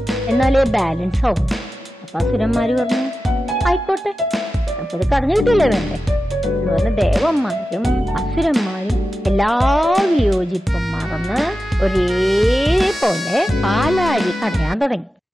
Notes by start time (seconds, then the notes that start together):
Already playing: G#1
0.07 B4, snare, closed hi-hat
0.31 C#5, closed hi-hat
0.43 kick, closed hi-hat
0.66 A#1, closed hi-hat
0.78 closed hi-hat
1.14 kick, closed hi-hat
1.36 B1, kick, closed hi-hat
1.48 snare, closed hi-hat
1.72 closed hi-hat
1.85 closed hi-hat
2.08 closed hi-hat
2.19 G#1 B3 C#4 F#4 A#4 B4, kick, closed hi-hat
2.53 A#1 D#5, closed hi-hat
2.78 E5, closed hi-hat
2.89 snare, closed hi-hat
3.13 closed hi-hat
3.25 A#3 B3 C#4 F#4 F#5, kick, closed hi-hat
3.48 G#5, closed hi-hat
3.61 G#5, kick, closed hi-hat
3.97 closed hi-hat
4.18 E5, closed hi-hat
4.31 snare, closed hi-hat
4.54 kick, closed hi-hat
4.67 D5, closed hi-hat
4.90 closed hi-hat
5.02 E1, kick, closed hi-hat
5.36 G3 A3 D4 F#4, closed hi-hat
5.60 closed hi-hat
5.72 snare, closed hi-hat
5.95 closed hi-hat
6.07 D5, kick, closed hi-hat
6.30 F#1 C#5, closed hi-hat
6.43 G3 A3 D4 F#4 B4, closed hi-hat
6.67 C#5
6.78 D5, kick, closed hi-hat
7.01 G1, kick, closed hi-hat
7.13 snare, closed hi-hat
7.37 closed hi-hat
7.49 E5, closed hi-hat
7.72 closed hi-hat
7.84 E1 G3 A3 D4 F#4 F#5, kick, closed hi-hat
8.07 A5, closed hi-hat
8.18 F#1, closed hi-hat
8.42 closed hi-hat
8.54 snare, closed hi-hat
8.90 G3 A3 D4 F#4, kick, closed hi-hat
9.13 closed hi-hat
9.25 D5, kick, closed hi-hat
9.48 closed hi-hat
9.61 E5, kick, closed hi-hat
9.83 D5, closed hi-hat
9.95 E5, snare, closed hi-hat
10.19 kick
10.32 closed hi-hat
10.55 closed hi-hat
10.67 G#1 A#4, kick, closed hi-hat
11.00 F#4, closed hi-hat
11.24 closed hi-hat
11.36 G#4, snare, closed hi-hat
11.60 closed hi-hat
11.72 kick, closed hi-hat
11.95 A#1, closed hi-hat
12.08 A#4, closed hi-hat
12.43 kick, closed hi-hat
12.65 B1, kick, closed hi-hat
12.78 C#5, snare, closed hi-hat
13.02 closed hi-hat
13.15 closed hi-hat
13.37 closed hi-hat
13.47 G#1 G#3 C#4 F#4 A4 B4, kick, closed hi-hat
13.57 B4
13.82 A#1, closed hi-hat
14.06 closed hi-hat
14.18 snare, closed hi-hat
14.42 closed hi-hat
14.54 A#4, kick, closed hi-hat